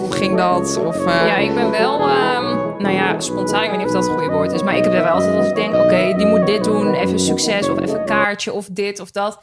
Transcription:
Already playing: F#4
0.08 F#1 C#5
0.31 F#3 A3
0.36 D#5
0.51 C#2 C#5
0.75 F#3 A3
0.82 D#5
0.88 D#5
0.94 F#1
0.99 C#5
1.19 F#3 A3 B4
1.38 C#2 A4
1.59 F#3 A3 B4
1.78 F#3 A3 A4
1.95 E1 G#4
2.20 E3 G#3 B4
2.38 B1
2.43 C#5
2.63 E3 G#3
2.82 E1
2.86 G#4
2.90 F#4
2.97 G#4
3.07 E3 G#3 A4
3.17 C#5
3.26 B1 B4
3.47 E3 G#3
3.65 E3 G#3 G#4
3.84 B1 B4
4.08 D#3 B3
4.27 F#2 D#5
4.44 D#5
4.52 D#3 B3 C#5
4.70 B1 D#5
4.94 D#3 B3 E5
5.14 F#2 D#5
5.37 D#3 B3
5.55 D#3 B3 C#5
5.72 B1 D#5
5.96 D#3 B3 E5
6.16 F#2 D#5
6.41 D#3 B3 C#5
6.59 B1 B4
6.70 C#5
6.80 B4
6.84 D#3 B3
7.03 F#2
7.25 D#3 B3
7.42 D#3 B3
7.61 F#1 C#5
7.85 C#3 A3 D#5
8.06 C#2 C#5

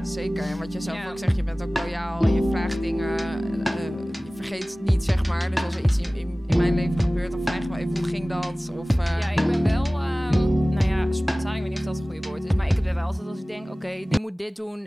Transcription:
Already playing: G1 F3 G3 A#3 D4 G4
1.28 G1, kick
1.76 cross-stick
2.04 A#1
2.21 A1 G3 A3 E4, kick
2.25 C4 G4
2.71 closed hi-hat
3.19 closed hi-hat
3.66 D#2, cross-stick, closed hi-hat
4.14 closed hi-hat
4.28 A1
4.61 closed hi-hat
4.89 A1, kick
5.09 D#2, kick, closed hi-hat
5.25 closed hi-hat
5.41 closed hi-hat
5.57 cross-stick, closed hi-hat
5.73 closed hi-hat
5.85 A1, kick, closed hi-hat
6.04 closed hi-hat
6.50 F1 D#3 F3 A#3, kick, closed hi-hat
6.54 C4 F4
6.99 F1, kick, closed hi-hat
7.47 cross-stick, closed hi-hat
7.96 closed hi-hat
8.43 closed hi-hat
8.90 D#2, kick, closed hi-hat
9.06 closed hi-hat
9.22 closed hi-hat
9.36 D#3 G3 A#3 C#4 D#4, cross-stick, closed hi-hat
9.46 F4
9.54 closed hi-hat
9.66 D#2, kick, closed hi-hat
9.85 closed hi-hat
10.13 C#2
10.30 D2 D3 F#3 A3, kick, closed hi-hat
10.34 C4 F#4
10.80 D2, kick, closed hi-hat
11.28 cross-stick, closed hi-hat
11.76 closed hi-hat
12.23 closed hi-hat
12.50 D2, kick
12.71 D2, kick, closed hi-hat
14.11 D2 D#3 A3 C4, kick, closed hi-hat, crash

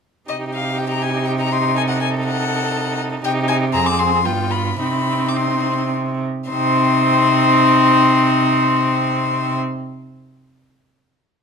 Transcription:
0.29 C3 D#4 G4 D#5
0.54 F5
0.78 G5
0.90 A#5
1.02 G#5
1.26 G5
1.40 A#5
1.52 C6
1.77 A4 G#5
1.89 F#5
2.01 G#5
2.26 F#5
3.24 C3 D#4 G4 G5
3.48 G#5
3.73 F2 C4 G#4 A#5
3.86 D6
3.99 C6
4.25 G2 B3 F4 G5
4.51 B5
4.79 C3 C4 D#4 B5
5.28 D6
5.36 C6
6.50 C3 C4 D#4 C6

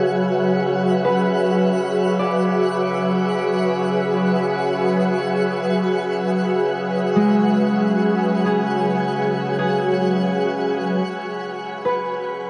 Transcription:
Already playing: C#3 F#3 F#4 G#4 B4 E5 F#5
1.05 B4
2.19 D5
7.16 G#3
8.45 G#4
9.59 G#4
11.08 C#3 F#3
11.85 B4

